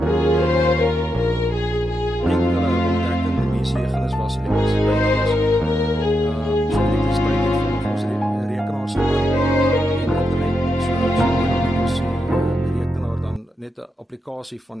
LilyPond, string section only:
\new Staff \with { instrumentName = "String section" } { \time 6/8 \key f \phrygian \tempo 4. = 54 << { aes'8 c''8 bes'8 bes'8 aes'8 aes'8 | f'2 r4 | aes'8 c''8 bes'8 bes'8 aes'8 aes'8 | f'2 r4 |
aes'8 c''8 bes'8 f'4.~ | f'2 r4 | } \\ { <des' f'>4. r4. | <a c'>2 r4 | <c' ees'>4. r4. | <c' des'>2 r4 |
<des' ees'>4. <a c'>4.~ | <a c'>2 r4 | } >> }